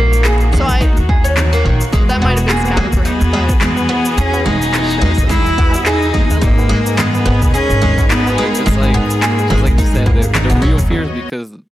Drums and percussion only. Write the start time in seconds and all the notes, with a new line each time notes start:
0.13 cabasa
0.25 clap, cabasa
0.41 cabasa
0.53 low conga
0.69 kick, cabasa
0.81 kick, cabasa
0.97 cabasa
1.09 kick
1.25 cabasa
1.37 clap, low conga, cabasa
1.53 cabasa
1.65 kick
1.81 cabasa
1.93 kick, low conga, cabasa
2.09 tabla na, cabasa
2.37 tabla tin, cabasa
2.49 clap, cabasa
2.65 tabla na, cabasa
2.77 low conga
2.93 kick, tabla na, tabla ge, cabasa
3.05 cabasa
3.21 cabasa
3.34 tabla ge
3.49 kick, tabla na, tabla tin, cabasa
3.61 clap, low conga, cabasa
3.77 tabla na, cabasa
4.05 tabla tin, cabasa
4.18 cabasa
4.33 tabla na, cabasa
4.46 low conga
4.62 tabla tin, cabasa
4.74 clap, cabasa
4.90 cabasa
5.17 kick, tabla na, tabla ge, cabasa
5.30 kick, low conga, cabasa
5.46 cabasa
5.58 kick, tabla na, tabla tin, tabla ge
5.74 cabasa
5.86 clap, cabasa
6.02 cabasa
6.14 kick, low conga
6.30 tabla ge, cabasa
6.42 kick, cabasa
6.58 tabla na, cabasa
6.86 tabla tin, cabasa
6.99 clap, low conga, cabasa
7.14 tabla na, cabasa
7.42 kick, tabla na, tabla ge, cabasa
7.55 cabasa
7.70 cabasa
7.83 low conga, tabla ge
7.98 kick, tabla na, tabla tin, cabasa
8.11 clap, cabasa
8.26 tabla na, cabasa
8.54 tabla tin, cabasa
8.67 low conga, cabasa
8.82 tabla na, cabasa
9.10 tabla tin, cabasa
9.23 clap, cabasa
9.39 tabla na, cabasa
9.51 low conga
9.66 kick, tabla na, tabla ge, cabasa
9.78 kick, cabasa
9.94 cabasa
10.06 kick, tabla na, tabla tin, tabla ge
10.22 cabasa
10.35 clap, low conga, cabasa
10.51 cabasa
10.62 kick, tabla tin
10.78 tabla ge, cabasa
10.91 low conga, cabasa
11.07 cabasa